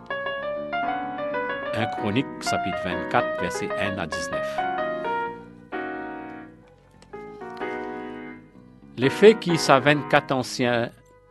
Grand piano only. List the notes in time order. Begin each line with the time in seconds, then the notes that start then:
0.10 C#5
0.26 C#5
0.43 D5
0.73 F5
0.83 D3 B3 C#4
0.88 F#5
1.18 D5
1.34 B4
1.49 C#5
1.63 C#5 D5
1.82 F#5
1.97 F#3 B3 D#4
2.46 F5
2.73 D#5
2.90 F#3 B3 D#4 C#5
3.19 D#5
3.38 B4
3.55 G#4
3.70 D#5
3.86 C#5
4.12 C#5
4.33 D#5
4.58 F#3 C#4 F4 F#5
4.78 D#5
5.04 A#4
5.72 A#3 C#4 D#4 F#4
7.13 G#4
7.41 A#3 F#4
7.60 B2 B3 D#4 F#4 G#4
9.02 B3 D#4 F#4 A#4
9.49 G#2 B3 D#4 F#4 G#4